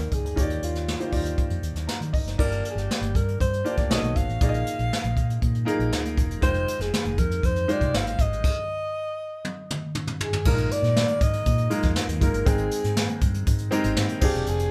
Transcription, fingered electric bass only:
0, 0, Header, 1, 2, 480
1, 0, Start_track
1, 0, Tempo, 503356
1, 357, Time_signature, 4, 2, 24, 8
1, 14026, End_track
2, 0, Start_track
2, 0, Title_t, "Fingered electric bass"
2, 0, Program_c, 0, 33
2, 0, Note_on_c, 0, 39, 78
2, 96, Note_off_c, 0, 39, 0
2, 109, Note_on_c, 0, 37, 80
2, 238, Note_off_c, 0, 37, 0
2, 238, Note_on_c, 0, 38, 69
2, 339, Note_off_c, 0, 38, 0
2, 352, Note_on_c, 0, 39, 105
2, 558, Note_off_c, 0, 39, 0
2, 595, Note_on_c, 0, 39, 76
2, 902, Note_off_c, 0, 39, 0
2, 1072, Note_on_c, 0, 39, 83
2, 1279, Note_off_c, 0, 39, 0
2, 1432, Note_on_c, 0, 41, 80
2, 1537, Note_off_c, 0, 41, 0
2, 1551, Note_on_c, 0, 39, 80
2, 1657, Note_off_c, 0, 39, 0
2, 1670, Note_on_c, 0, 39, 95
2, 1776, Note_off_c, 0, 39, 0
2, 1913, Note_on_c, 0, 51, 93
2, 2018, Note_off_c, 0, 51, 0
2, 2141, Note_on_c, 0, 30, 68
2, 2252, Note_off_c, 0, 30, 0
2, 2280, Note_on_c, 0, 31, 100
2, 2484, Note_off_c, 0, 31, 0
2, 2626, Note_on_c, 0, 31, 94
2, 2735, Note_off_c, 0, 31, 0
2, 2871, Note_on_c, 0, 31, 93
2, 2978, Note_off_c, 0, 31, 0
2, 2999, Note_on_c, 0, 43, 83
2, 3205, Note_off_c, 0, 43, 0
2, 3243, Note_on_c, 0, 43, 88
2, 3447, Note_off_c, 0, 43, 0
2, 3602, Note_on_c, 0, 38, 85
2, 3705, Note_off_c, 0, 38, 0
2, 3718, Note_on_c, 0, 35, 86
2, 3822, Note_off_c, 0, 35, 0
2, 3835, Note_on_c, 0, 35, 93
2, 3941, Note_off_c, 0, 35, 0
2, 3961, Note_on_c, 0, 32, 82
2, 4064, Note_off_c, 0, 32, 0
2, 4078, Note_on_c, 0, 33, 67
2, 4183, Note_off_c, 0, 33, 0
2, 4206, Note_on_c, 0, 34, 91
2, 4410, Note_off_c, 0, 34, 0
2, 4567, Note_on_c, 0, 34, 86
2, 4668, Note_off_c, 0, 34, 0
2, 4804, Note_on_c, 0, 34, 100
2, 4907, Note_off_c, 0, 34, 0
2, 4926, Note_on_c, 0, 46, 83
2, 5130, Note_off_c, 0, 46, 0
2, 5171, Note_on_c, 0, 46, 99
2, 5373, Note_off_c, 0, 46, 0
2, 5522, Note_on_c, 0, 34, 83
2, 5626, Note_off_c, 0, 34, 0
2, 5642, Note_on_c, 0, 38, 76
2, 5884, Note_on_c, 0, 28, 84
2, 5899, Note_off_c, 0, 38, 0
2, 6089, Note_off_c, 0, 28, 0
2, 6120, Note_on_c, 0, 29, 108
2, 6327, Note_off_c, 0, 29, 0
2, 6477, Note_on_c, 0, 29, 95
2, 6583, Note_off_c, 0, 29, 0
2, 6720, Note_on_c, 0, 29, 90
2, 6825, Note_off_c, 0, 29, 0
2, 6845, Note_on_c, 0, 41, 97
2, 7050, Note_off_c, 0, 41, 0
2, 7090, Note_on_c, 0, 41, 108
2, 7292, Note_off_c, 0, 41, 0
2, 7444, Note_on_c, 0, 36, 97
2, 7548, Note_off_c, 0, 36, 0
2, 7562, Note_on_c, 0, 32, 75
2, 7768, Note_off_c, 0, 32, 0
2, 7807, Note_on_c, 0, 32, 83
2, 8011, Note_off_c, 0, 32, 0
2, 9967, Note_on_c, 0, 34, 94
2, 10170, Note_off_c, 0, 34, 0
2, 10321, Note_on_c, 0, 46, 95
2, 10526, Note_off_c, 0, 46, 0
2, 10689, Note_on_c, 0, 44, 103
2, 10891, Note_off_c, 0, 44, 0
2, 10931, Note_on_c, 0, 46, 112
2, 11132, Note_off_c, 0, 46, 0
2, 11283, Note_on_c, 0, 41, 89
2, 11385, Note_off_c, 0, 41, 0
2, 11519, Note_on_c, 0, 39, 94
2, 11623, Note_off_c, 0, 39, 0
2, 11648, Note_on_c, 0, 30, 90
2, 11748, Note_off_c, 0, 30, 0
2, 11762, Note_on_c, 0, 31, 86
2, 11865, Note_off_c, 0, 31, 0
2, 11886, Note_on_c, 0, 32, 115
2, 12089, Note_off_c, 0, 32, 0
2, 12244, Note_on_c, 0, 44, 85
2, 12447, Note_off_c, 0, 44, 0
2, 12601, Note_on_c, 0, 43, 93
2, 12805, Note_off_c, 0, 43, 0
2, 12841, Note_on_c, 0, 44, 114
2, 13045, Note_off_c, 0, 44, 0
2, 13198, Note_on_c, 0, 32, 90
2, 13301, Note_off_c, 0, 32, 0
2, 13314, Note_on_c, 0, 44, 85
2, 13419, Note_off_c, 0, 44, 0
2, 13557, Note_on_c, 0, 29, 94
2, 13661, Note_off_c, 0, 29, 0
2, 13671, Note_on_c, 0, 28, 77
2, 13777, Note_off_c, 0, 28, 0
2, 13798, Note_on_c, 0, 29, 114
2, 14002, Note_off_c, 0, 29, 0
2, 14026, End_track
0, 0, End_of_file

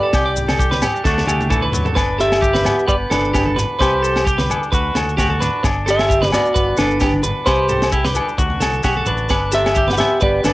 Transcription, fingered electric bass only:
0, 0, Header, 1, 2, 480
1, 0, Start_track
1, 0, Key_signature, 1, "major"
1, 0, Tempo, 458190
1, 144, Time_signature, 4, 2, 24, 8
1, 11032, End_track
2, 0, Start_track
2, 0, Title_t, "Fingered electric bass"
2, 0, Program_c, 0, 33
2, 141, Note_on_c, 0, 36, 92
2, 881, Note_off_c, 0, 36, 0
2, 1099, Note_on_c, 0, 38, 91
2, 1285, Note_off_c, 0, 38, 0
2, 1332, Note_on_c, 0, 38, 85
2, 1891, Note_off_c, 0, 38, 0
2, 2055, Note_on_c, 0, 31, 87
2, 2798, Note_off_c, 0, 31, 0
2, 3021, Note_on_c, 0, 31, 93
2, 3207, Note_off_c, 0, 31, 0
2, 3258, Note_on_c, 0, 31, 75
2, 3815, Note_off_c, 0, 31, 0
2, 3983, Note_on_c, 0, 36, 90
2, 4723, Note_off_c, 0, 36, 0
2, 4948, Note_on_c, 0, 38, 94
2, 5131, Note_off_c, 0, 38, 0
2, 5195, Note_on_c, 0, 38, 80
2, 5745, Note_off_c, 0, 38, 0
2, 5908, Note_on_c, 0, 31, 95
2, 6646, Note_off_c, 0, 31, 0
2, 6869, Note_on_c, 0, 31, 100
2, 7052, Note_off_c, 0, 31, 0
2, 7103, Note_on_c, 0, 31, 89
2, 7658, Note_off_c, 0, 31, 0
2, 7825, Note_on_c, 0, 36, 97
2, 8564, Note_off_c, 0, 36, 0
2, 8784, Note_on_c, 0, 38, 101
2, 8969, Note_off_c, 0, 38, 0
2, 9020, Note_on_c, 0, 36, 73
2, 9238, Note_off_c, 0, 36, 0
2, 9265, Note_on_c, 0, 35, 80
2, 9481, Note_off_c, 0, 35, 0
2, 9493, Note_on_c, 0, 33, 74
2, 9714, Note_off_c, 0, 33, 0
2, 9742, Note_on_c, 0, 31, 82
2, 10482, Note_off_c, 0, 31, 0
2, 10706, Note_on_c, 0, 31, 102
2, 10890, Note_off_c, 0, 31, 0
2, 10936, Note_on_c, 0, 31, 88
2, 11032, Note_off_c, 0, 31, 0
2, 11032, End_track
0, 0, End_of_file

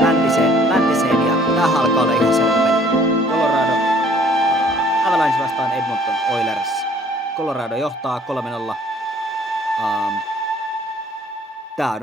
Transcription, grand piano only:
0, 0, Header, 1, 2, 480
1, 0, Start_track
1, 0, Key_signature, 0, "minor"
1, 0, Tempo, 729927
1, 719, Time_signature, 6, 3, 24, 8
1, 2641, Tempo, 759494
1, 3601, Tempo, 803213
1, 4081, Tempo, 843882
1, 4561, Tempo, 896861
1, 5041, Tempo, 925926
1, 7074, End_track
2, 0, Start_track
2, 0, Title_t, "Grand piano"
2, 0, Program_c, 0, 0
2, 0, Note_on_c, 0, 52, 78
2, 1, Note_on_c, 0, 57, 65
2, 4, Note_on_c, 0, 60, 85
2, 172, Note_off_c, 0, 52, 0
2, 172, Note_off_c, 0, 57, 0
2, 174, Note_off_c, 0, 60, 0
2, 241, Note_on_c, 0, 52, 56
2, 244, Note_on_c, 0, 57, 53
2, 247, Note_on_c, 0, 60, 62
2, 412, Note_off_c, 0, 52, 0
2, 413, Note_off_c, 0, 57, 0
2, 415, Note_off_c, 0, 60, 0
2, 488, Note_on_c, 0, 52, 59
2, 488, Note_on_c, 0, 57, 54
2, 492, Note_on_c, 0, 60, 64
2, 655, Note_off_c, 0, 52, 0
2, 655, Note_off_c, 0, 57, 0
2, 657, Note_off_c, 0, 60, 0
2, 725, Note_on_c, 0, 52, 69
2, 727, Note_on_c, 0, 57, 66
2, 730, Note_on_c, 0, 60, 74
2, 893, Note_off_c, 0, 52, 0
2, 894, Note_off_c, 0, 57, 0
2, 896, Note_off_c, 0, 60, 0
2, 967, Note_on_c, 0, 52, 59
2, 967, Note_on_c, 0, 57, 53
2, 968, Note_on_c, 0, 60, 67
2, 1134, Note_off_c, 0, 52, 0
2, 1134, Note_off_c, 0, 57, 0
2, 1135, Note_off_c, 0, 60, 0
2, 1206, Note_on_c, 0, 52, 53
2, 1206, Note_on_c, 0, 57, 52
2, 1208, Note_on_c, 0, 60, 60
2, 1373, Note_off_c, 0, 52, 0
2, 1374, Note_off_c, 0, 57, 0
2, 1375, Note_off_c, 0, 60, 0
2, 1442, Note_on_c, 0, 52, 76
2, 1446, Note_on_c, 0, 57, 67
2, 1448, Note_on_c, 0, 60, 76
2, 1611, Note_off_c, 0, 52, 0
2, 1613, Note_off_c, 0, 57, 0
2, 1614, Note_off_c, 0, 60, 0
2, 1680, Note_on_c, 0, 57, 47
2, 1686, Note_on_c, 0, 60, 56
2, 1850, Note_off_c, 0, 57, 0
2, 1853, Note_off_c, 0, 60, 0
2, 1917, Note_on_c, 0, 52, 55
2, 1920, Note_on_c, 0, 57, 49
2, 1920, Note_on_c, 0, 60, 63
2, 2089, Note_off_c, 0, 52, 0
2, 2090, Note_off_c, 0, 57, 0
2, 2090, Note_off_c, 0, 60, 0
2, 7074, End_track
0, 0, End_of_file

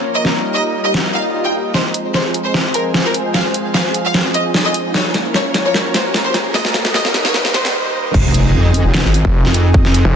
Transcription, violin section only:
0, 0, Header, 1, 2, 480
1, 0, Start_track
1, 0, Key_signature, -4, "minor"
1, 0, Tempo, 400000
1, 173, Time_signature, 4, 2, 24, 8
1, 12187, End_track
2, 0, Start_track
2, 0, Title_t, "Violin section"
2, 0, Program_c, 0, 48
2, 174, Note_on_c, 0, 75, 93
2, 270, Note_off_c, 0, 75, 0
2, 652, Note_on_c, 0, 75, 89
2, 748, Note_off_c, 0, 75, 0
2, 1019, Note_on_c, 0, 75, 90
2, 1115, Note_off_c, 0, 75, 0
2, 1373, Note_on_c, 0, 77, 91
2, 1469, Note_off_c, 0, 77, 0
2, 1739, Note_on_c, 0, 79, 87
2, 1835, Note_off_c, 0, 79, 0
2, 2092, Note_on_c, 0, 72, 92
2, 2188, Note_off_c, 0, 72, 0
2, 2571, Note_on_c, 0, 72, 91
2, 2667, Note_off_c, 0, 72, 0
2, 2939, Note_on_c, 0, 72, 92
2, 3035, Note_off_c, 0, 72, 0
2, 3293, Note_on_c, 0, 70, 90
2, 3389, Note_off_c, 0, 70, 0
2, 3660, Note_on_c, 0, 70, 90
2, 3756, Note_off_c, 0, 70, 0
2, 4013, Note_on_c, 0, 77, 92
2, 4109, Note_off_c, 0, 77, 0
2, 4494, Note_on_c, 0, 77, 93
2, 4590, Note_off_c, 0, 77, 0
2, 4861, Note_on_c, 0, 77, 94
2, 4957, Note_off_c, 0, 77, 0
2, 5214, Note_on_c, 0, 75, 90
2, 5310, Note_off_c, 0, 75, 0
2, 5581, Note_on_c, 0, 75, 94
2, 5677, Note_off_c, 0, 75, 0
2, 5933, Note_on_c, 0, 73, 95
2, 6029, Note_off_c, 0, 73, 0
2, 6411, Note_on_c, 0, 73, 97
2, 6507, Note_off_c, 0, 73, 0
2, 6779, Note_on_c, 0, 73, 92
2, 6875, Note_off_c, 0, 73, 0
2, 7133, Note_on_c, 0, 72, 94
2, 7229, Note_off_c, 0, 72, 0
2, 7498, Note_on_c, 0, 72, 91
2, 7594, Note_off_c, 0, 72, 0
2, 7852, Note_on_c, 0, 75, 101
2, 7948, Note_off_c, 0, 75, 0
2, 8332, Note_on_c, 0, 75, 94
2, 8428, Note_off_c, 0, 75, 0
2, 8698, Note_on_c, 0, 73, 97
2, 8794, Note_off_c, 0, 73, 0
2, 9052, Note_on_c, 0, 72, 97
2, 9148, Note_off_c, 0, 72, 0
2, 12187, End_track
0, 0, End_of_file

